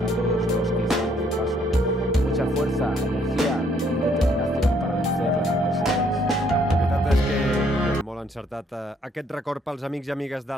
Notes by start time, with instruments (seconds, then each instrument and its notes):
Already playing: fingered electric bass A#1, tonewheel organ G3 D4 F4 G4, tine electric piano A3 A#3 F4 A4
0.08 tine electric piano A#4, closed hi-hat
0.30 tine electric piano A4
0.49 tine electric piano C5, closed hi-hat
0.90 fingered electric bass D2, tine electric piano F4, snare, clap, closed hi-hat
1.31 tine electric piano A4, closed hi-hat
1.73 fingered electric bass B1, tine electric piano A#4, kick, closed hi-hat
2.14 fingered electric bass C2, tonewheel organ E3 C4 D4 G4, tine electric piano A#3 D4 E4 A4, kick, closed hi-hat
2.56 closed hi-hat
2.96 closed hi-hat
3.38 fingered electric bass E2, tine electric piano A3 A#3 D4 E4, snare, clap, closed hi-hat
3.79 tine electric piano C5, closed hi-hat
4.03 tine electric piano D5
4.21 fingered electric bass E1, tine electric piano E5, kick, closed hi-hat
4.62 fingered electric bass F1, tonewheel organ F3 G3 D#4 G4, tine electric piano G3 A3 D#4 F5, kick, closed hi-hat
4.69 tonewheel organ A3
5.04 tine electric piano G5, closed hi-hat
5.26 tine electric piano D#5
5.45 tine electric piano F5, closed hi-hat
5.81 tine electric piano G#5
5.86 fingered electric bass G#1, tonewheel organ F#3 C4 D#4 G#4, tine electric piano F#3 A#3 C4 F#5, snare, clap
6.29 tine electric piano G#5, snare
6.49 tine electric piano F5, mid tom
6.68 fingered electric bass C2, floor tom
7.09 fingered electric bass C#2, tonewheel organ C#3 F3 G#3 G#4 C5, tine electric piano C#3 G#3, kick, crash
7.13 saxophone section F3 G#3 C#4, tine electric piano F4 C5
7.53 ride
7.95 ride